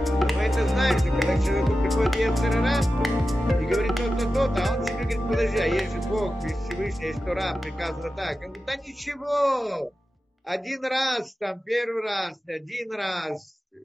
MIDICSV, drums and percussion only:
0, 0, Header, 1, 2, 480
1, 0, Start_track
1, 0, Key_signature, -2, "minor"
1, 0, Tempo, 458015
1, 1748, Time_signature, 4, 2, 24, 8
1, 12416, End_track
2, 0, Start_track
2, 0, Title_t, "Drums"
2, 64, Note_on_c, 9, 82, 54
2, 169, Note_off_c, 9, 82, 0
2, 226, Note_on_c, 9, 37, 70
2, 308, Note_on_c, 9, 26, 104
2, 331, Note_off_c, 9, 37, 0
2, 413, Note_off_c, 9, 26, 0
2, 552, Note_on_c, 9, 82, 52
2, 657, Note_off_c, 9, 82, 0
2, 713, Note_on_c, 9, 82, 30
2, 818, Note_off_c, 9, 82, 0
2, 948, Note_on_c, 9, 37, 70
2, 948, Note_on_c, 9, 82, 30
2, 1025, Note_on_c, 9, 36, 104
2, 1030, Note_off_c, 9, 82, 0
2, 1030, Note_on_c, 9, 82, 51
2, 1053, Note_off_c, 9, 37, 0
2, 1130, Note_off_c, 9, 36, 0
2, 1134, Note_off_c, 9, 82, 0
2, 1275, Note_on_c, 9, 26, 105
2, 1380, Note_off_c, 9, 26, 0
2, 1423, Note_on_c, 9, 36, 99
2, 1518, Note_on_c, 9, 82, 55
2, 1528, Note_off_c, 9, 36, 0
2, 1622, Note_off_c, 9, 82, 0
2, 1746, Note_on_c, 9, 36, 114
2, 1851, Note_off_c, 9, 36, 0
2, 2000, Note_on_c, 9, 82, 58
2, 2105, Note_off_c, 9, 82, 0
2, 2145, Note_on_c, 9, 36, 55
2, 2161, Note_on_c, 9, 37, 70
2, 2234, Note_on_c, 9, 26, 107
2, 2249, Note_off_c, 9, 36, 0
2, 2266, Note_off_c, 9, 37, 0
2, 2339, Note_off_c, 9, 26, 0
2, 2396, Note_on_c, 9, 37, 39
2, 2476, Note_on_c, 9, 82, 58
2, 2500, Note_off_c, 9, 37, 0
2, 2581, Note_off_c, 9, 82, 0
2, 2635, Note_on_c, 9, 82, 31
2, 2740, Note_off_c, 9, 82, 0
2, 2876, Note_on_c, 9, 82, 33
2, 2948, Note_on_c, 9, 36, 103
2, 2955, Note_off_c, 9, 82, 0
2, 2955, Note_on_c, 9, 82, 58
2, 3053, Note_off_c, 9, 36, 0
2, 3060, Note_off_c, 9, 82, 0
2, 3194, Note_on_c, 9, 26, 107
2, 3299, Note_off_c, 9, 26, 0
2, 3348, Note_on_c, 9, 36, 100
2, 3438, Note_on_c, 9, 82, 56
2, 3453, Note_off_c, 9, 36, 0
2, 3543, Note_off_c, 9, 82, 0
2, 3671, Note_on_c, 9, 36, 114
2, 3776, Note_off_c, 9, 36, 0
2, 3916, Note_on_c, 9, 82, 56
2, 4021, Note_off_c, 9, 82, 0
2, 4080, Note_on_c, 9, 37, 65
2, 4158, Note_on_c, 9, 26, 106
2, 4185, Note_off_c, 9, 37, 0
2, 4263, Note_off_c, 9, 26, 0
2, 4318, Note_on_c, 9, 37, 36
2, 4395, Note_on_c, 9, 82, 58
2, 4423, Note_off_c, 9, 37, 0
2, 4500, Note_off_c, 9, 82, 0
2, 4552, Note_on_c, 9, 82, 31
2, 4657, Note_off_c, 9, 82, 0
2, 4791, Note_on_c, 9, 37, 67
2, 4791, Note_on_c, 9, 82, 32
2, 4869, Note_on_c, 9, 36, 102
2, 4874, Note_off_c, 9, 82, 0
2, 4874, Note_on_c, 9, 82, 53
2, 4895, Note_off_c, 9, 37, 0
2, 4974, Note_off_c, 9, 36, 0
2, 4979, Note_off_c, 9, 82, 0
2, 5107, Note_on_c, 9, 26, 97
2, 5212, Note_off_c, 9, 26, 0
2, 5268, Note_on_c, 9, 36, 95
2, 5352, Note_on_c, 9, 82, 58
2, 5373, Note_off_c, 9, 36, 0
2, 5457, Note_off_c, 9, 82, 0
2, 5588, Note_on_c, 9, 36, 115
2, 5693, Note_off_c, 9, 36, 0
2, 5835, Note_on_c, 9, 82, 54
2, 5940, Note_off_c, 9, 82, 0
2, 5991, Note_on_c, 9, 37, 63
2, 6070, Note_on_c, 9, 26, 106
2, 6095, Note_off_c, 9, 37, 0
2, 6175, Note_off_c, 9, 26, 0
2, 6310, Note_on_c, 9, 82, 55
2, 6414, Note_off_c, 9, 82, 0
2, 6470, Note_on_c, 9, 82, 32
2, 6575, Note_off_c, 9, 82, 0
2, 6712, Note_on_c, 9, 82, 31
2, 6789, Note_on_c, 9, 36, 100
2, 6794, Note_off_c, 9, 82, 0
2, 6794, Note_on_c, 9, 82, 53
2, 6893, Note_off_c, 9, 36, 0
2, 6899, Note_off_c, 9, 82, 0
2, 7033, Note_on_c, 9, 26, 101
2, 7138, Note_off_c, 9, 26, 0
2, 7188, Note_on_c, 9, 36, 99
2, 7278, Note_on_c, 9, 82, 57
2, 7292, Note_off_c, 9, 36, 0
2, 7383, Note_off_c, 9, 82, 0
2, 7509, Note_on_c, 9, 36, 112
2, 7614, Note_off_c, 9, 36, 0
2, 7759, Note_on_c, 9, 82, 54
2, 7864, Note_off_c, 9, 82, 0
2, 7916, Note_on_c, 9, 37, 59
2, 7995, Note_on_c, 9, 26, 103
2, 8020, Note_off_c, 9, 37, 0
2, 8100, Note_off_c, 9, 26, 0
2, 8155, Note_on_c, 9, 37, 35
2, 8234, Note_on_c, 9, 82, 52
2, 8260, Note_off_c, 9, 37, 0
2, 8339, Note_off_c, 9, 82, 0
2, 8398, Note_on_c, 9, 82, 30
2, 8503, Note_off_c, 9, 82, 0
2, 8638, Note_on_c, 9, 37, 61
2, 8638, Note_on_c, 9, 82, 31
2, 8712, Note_on_c, 9, 36, 100
2, 8722, Note_off_c, 9, 82, 0
2, 8722, Note_on_c, 9, 82, 49
2, 8743, Note_off_c, 9, 37, 0
2, 8817, Note_off_c, 9, 36, 0
2, 8826, Note_off_c, 9, 82, 0
2, 8959, Note_on_c, 9, 26, 104
2, 9064, Note_off_c, 9, 26, 0
2, 9112, Note_on_c, 9, 36, 99
2, 9203, Note_on_c, 9, 82, 53
2, 9217, Note_off_c, 9, 36, 0
2, 9308, Note_off_c, 9, 82, 0
2, 9432, Note_on_c, 9, 36, 112
2, 9537, Note_off_c, 9, 36, 0
2, 9683, Note_on_c, 9, 82, 51
2, 9788, Note_off_c, 9, 82, 0
2, 9836, Note_on_c, 9, 37, 57
2, 9836, Note_on_c, 9, 82, 27
2, 9914, Note_on_c, 9, 26, 95
2, 9941, Note_off_c, 9, 37, 0
2, 9941, Note_off_c, 9, 82, 0
2, 10019, Note_off_c, 9, 26, 0
2, 10156, Note_on_c, 9, 82, 47
2, 10261, Note_off_c, 9, 82, 0
2, 10319, Note_on_c, 9, 82, 28
2, 10424, Note_off_c, 9, 82, 0
2, 10557, Note_on_c, 9, 82, 28
2, 10634, Note_on_c, 9, 36, 98
2, 10642, Note_off_c, 9, 82, 0
2, 10642, Note_on_c, 9, 82, 50
2, 10739, Note_off_c, 9, 36, 0
2, 10747, Note_off_c, 9, 82, 0
2, 10880, Note_on_c, 9, 26, 95
2, 10985, Note_off_c, 9, 26, 0
2, 11032, Note_on_c, 9, 36, 94
2, 11119, Note_on_c, 9, 82, 49
2, 11137, Note_off_c, 9, 36, 0
2, 11224, Note_off_c, 9, 82, 0
2, 12416, End_track
0, 0, End_of_file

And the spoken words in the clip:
Но мы это знаем, что когда к человеку приходит Ецерара и говорит то-то, то-то, а он себе говорит, подожди, а есть же Бог, без Всевышнего, есть Тора, приказано так. Он говорит, да ничего, один раз, там, первый раз, один раз,